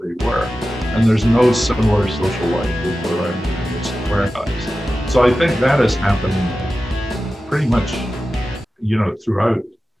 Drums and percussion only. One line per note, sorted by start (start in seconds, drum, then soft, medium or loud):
0.20 kick loud
0.20 closed hi-hat medium
0.41 closed hi-hat medium
0.61 snare loud
0.61 closed hi-hat medium
0.61 tambourine loud
0.82 kick medium
0.82 closed hi-hat medium
1.02 closed hi-hat medium
1.22 kick loud
1.22 closed hi-hat medium
1.42 snare loud
1.42 closed hi-hat loud
1.42 tambourine loud
1.63 kick loud
1.63 closed hi-hat medium
1.82 kick loud
1.82 closed hi-hat medium
2.03 closed hi-hat medium
2.23 snare loud
2.23 closed hi-hat medium
2.23 tambourine loud
2.43 closed hi-hat medium
2.63 kick loud
2.63 closed hi-hat medium
2.84 closed hi-hat medium
3.04 snare loud
3.04 closed hi-hat medium
3.04 tambourine loud
3.24 closed hi-hat medium
3.44 kick loud
3.44 closed hi-hat medium
3.65 closed hi-hat medium
3.85 snare loud
3.85 closed hi-hat medium
3.85 tambourine loud
4.06 kick loud
4.06 closed hi-hat medium
4.26 closed hi-hat medium
4.47 kick loud
4.47 closed hi-hat medium
4.67 snare loud
4.67 closed hi-hat medium
4.67 tambourine loud
4.88 kick loud
4.88 closed hi-hat medium
5.07 kick loud
5.07 closed hi-hat medium
5.28 closed hi-hat medium
5.48 snare loud
5.48 closed hi-hat medium
5.48 tambourine loud
5.68 closed hi-hat medium
5.88 kick loud
5.88 closed hi-hat medium
6.09 kick loud
6.09 closed hi-hat medium
6.30 snare medium
6.50 mid tom medium
6.60 floor tom medium
6.70 kick loud
6.70 closed hi-hat medium
6.91 kick loud
6.91 closed hi-hat medium
7.10 snare loud
7.10 closed hi-hat medium
7.10 tambourine loud
7.31 closed hi-hat medium
7.51 closed hi-hat medium
7.72 kick loud
7.72 closed hi-hat medium
7.93 snare loud
7.93 closed hi-hat medium
7.93 tambourine loud
8.13 closed hi-hat medium
8.34 kick loud
8.34 closed hi-hat medium
8.55 closed hi-hat medium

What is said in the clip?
they were. And there's no similar social life built around an Amazon warehouse. So I think that is happening pretty much, you know, throughout.